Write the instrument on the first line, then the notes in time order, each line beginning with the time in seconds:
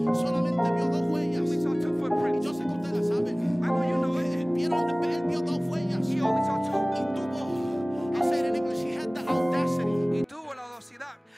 grand piano
0.07 A#1 C5 F#5 C6
0.35 F2
0.58 G#3 A#4 F5 A#5
0.83 C4
1.08 D#4
1.35 F4
1.61 D#4
1.86 F4
2.10 C4 G#4 D#5 G#5
2.38 G#3
2.64 F2
2.92 G#3
3.17 A#1
3.44 F2
3.68 A3 C5 G5 C6
3.96 C4
4.22 D4
4.47 F4
4.71 D4 A#4 F5 A#5
4.99 F4
5.24 F2
5.50 C3
5.75 G3
5.99 C4
6.23 G2 A4 E5 A5
6.49 D3
6.72 A3 G4 D5 G5
6.99 C4
7.22 D4
7.47 F4
7.72 D4
7.97 F4
8.21 C4 F4 C5 F5
8.48 A3
8.75 D3
9.02 A3
9.27 F2 C5 F#5 C6
9.56 C3
9.83 G#3
10.11 C4